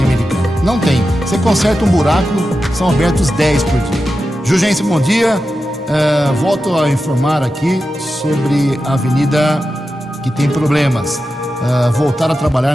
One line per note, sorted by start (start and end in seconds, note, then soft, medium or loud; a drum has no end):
0.00 0.67 F3 medium
0.00 2.08 D#4 medium
0.04 0.29 F2 loud
0.04 0.67 G#3 medium
0.04 2.10 G#3 medium
0.04 0.68 C4 medium
0.04 0.68 D#4 medium
0.04 0.69 G4 loud
0.04 2.10 G5 medium
0.04 kick loud
0.04 shaker medium
0.18 shaker medium
0.31 0.79 F2 loud
0.31 open hi-hat medium
0.31 high agogo medium
0.31 shaker loud
0.44 cross-stick loud
0.44 shaker soft
0.57 kick loud
0.57 shaker medium
0.70 high agogo medium
0.70 shaker medium
0.81 1.30 F2 loud
0.81 1.33 F3 medium
0.81 1.34 G#3 medium
0.81 1.34 C4 medium
0.81 1.35 D#4 medium
0.81 1.35 A#4 medium
0.81 cross-stick loud
0.81 open hi-hat medium
0.81 shaker medium
0.96 shaker medium
1.09 kick loud
1.09 shaker medium
1.22 cross-stick medium
1.22 high agogo medium
1.22 shaker medium
1.34 1.58 F2 medium
1.34 open hi-hat medium
1.34 shaker medium
1.46 1.99 F3 medium
1.46 1.99 G#3 medium
1.46 2.00 C4 medium
1.46 2.00 D#4 medium
1.46 2.01 G4 loud
1.46 high agogo medium
1.46 shaker medium
1.60 1.84 C2 loud
1.60 1.73 C5 medium
1.60 kick loud
1.60 clap loud
1.60 shaker medium
1.73 1.86 D#5 medium
1.73 shaker medium
1.86 1.98 D#2 medium
1.86 1.99 F5 medium
1.86 mid tom loud
1.86 open hi-hat medium
1.86 shaker medium
1.99 2.11 F2 medium
1.99 2.24 G5 medium
1.99 high agogo medium
2.10 2.74 F3 medium
2.10 2.74 G#3 medium
2.10 2.75 A#3 medium
2.10 4.17 D4 medium
2.10 2.75 D4 medium
2.10 2.20 G4 medium
2.10 4.17 A#4 medium
2.10 4.17 G#5 medium
2.10 kick loud
2.10 shaker medium
2.20 2.79 G#4 medium
2.25 shaker medium
2.38 open hi-hat medium
2.38 high agogo medium
2.38 shaker loud
2.51 2.86 A#1 loud
2.51 shaker soft
2.64 kick medium
2.64 clap loud
2.64 shaker medium
2.76 high agogo medium
2.76 shaker medium
2.88 3.25 G#1 medium
2.88 3.40 F3 medium
2.88 3.41 G#3 medium
2.88 3.41 A#3 medium
2.88 3.42 D4 medium
2.88 3.42 G#4 loud
2.88 open hi-hat medium
2.88 shaker loud
3.03 shaker medium
3.15 kick loud
3.15 shaker medium
3.29 cross-stick medium
3.29 high agogo medium
3.29 shaker medium
3.41 3.89 A#1 medium
3.41 3.65 A#5 medium
3.41 open hi-hat soft
3.41 shaker medium
3.53 4.06 F3 medium
3.53 4.06 G#3 medium
3.53 4.07 A#3 medium
3.53 4.07 D4 medium
3.53 4.08 A#4 loud
3.53 high agogo medium
3.53 shaker medium
3.67 4.15 F5 medium
3.67 kick loud
3.67 snare medium
3.67 shaker medium
3.80 shaker medium
3.93 4.17 A#1 medium
3.93 snare loud
3.93 open hi-hat medium
3.93 shaker loud
4.06 snare loud
4.06 high agogo medium
4.06 shaker medium
4.15 6.20 D#3 medium
4.15 6.21 G3 medium
4.15 6.22 A#3 medium
4.15 8.29 D#4 medium
4.15 6.24 C5 medium
4.15 8.29 A#5 medium
4.15 shaker medium
4.21 6.23 C4 medium
4.21 6.24 G4 medium
4.32 shaker medium
4.45 shaker medium
4.58 shaker soft
4.71 shaker medium
4.83 shaker medium
4.96 shaker medium
5.10 shaker soft
5.22 shaker medium
5.36 shaker medium
5.48 shaker medium
5.62 shaker soft
5.74 shaker medium
5.87 shaker soft
6.00 shaker medium
6.22 8.27 D#3 medium
6.22 8.28 G3 medium
6.22 8.29 A#3 medium
6.22 8.31 A#4 medium
6.22 shaker medium
6.28 8.30 C4 medium
6.28 6.34 F#4 medium
6.36 8.34 G4 medium
6.36 shaker medium
6.52 shaker medium
6.65 shaker soft
6.78 shaker medium
6.90 shaker medium
7.03 shaker medium
7.17 shaker medium
7.29 shaker medium
7.43 shaker medium
7.55 7.79 A#5 medium
7.55 shaker medium
7.69 shaker soft
7.81 8.05 G5 medium
7.81 shaker medium
7.94 8.06 C5 medium
7.94 shaker medium
8.07 8.31 D#5 medium
8.07 shaker medium
8.20 8.45 C5 medium
8.29 10.34 F3 medium
8.29 10.37 F3 medium
8.29 10.35 G#3 medium
8.29 10.37 G#3 medium
8.29 10.36 C4 medium
8.29 10.37 G5 medium
8.29 10.37 D#6 medium
8.29 shaker medium
8.35 10.37 D#4 medium
8.35 10.38 G4 medium
8.46 shaker medium
8.59 shaker medium
8.72 shaker soft
8.84 shaker medium
8.97 shaker medium
9.10 shaker medium
9.24 shaker medium
9.36 shaker medium
9.49 shaker medium
9.62 shaker medium
9.75 shaker soft
9.88 shaker medium
10.01 shaker medium
10.13 shaker medium
10.36 12.41 F3 medium
10.36 12.42 G#3 medium
10.36 12.43 A#3 medium
10.36 12.44 A#4 medium
10.36 12.44 G#5 medium
10.36 12.44 D6 medium
10.36 shaker medium
10.42 12.44 D4 medium
10.42 10.48 G4 medium
10.50 12.48 G#4 medium
10.50 shaker medium
10.66 shaker medium
10.79 shaker soft
10.91 shaker medium
11.04 shaker medium
11.17 shaker medium
11.30 shaker medium
11.43 shaker medium
11.56 shaker medium
11.68 shaker medium
11.82 shaker soft
11.94 12.08 C5 medium
11.94 shaker medium
12.07 12.20 A#4 medium
12.07 shaker medium
12.20 12.33 D5 medium
12.20 shaker medium
12.34 12.52 F5 medium
12.34 shaker medium
12.43 12.52 C2 medium
12.43 12.52 D#3 medium
12.43 12.52 G3 medium
12.43 12.52 A#3 medium
12.43 12.52 C5 medium
12.43 12.52 A#5 medium
12.43 12.52 D#6 medium
12.43 shaker medium
12.48 12.52 C4 medium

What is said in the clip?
em Americana. Não tem. Você conserta um buraco, são abertos 10 por dia. Jugência, bom dia. É, volto a informar aqui sobre a avenida que tem problemas. Voltar a trabalhar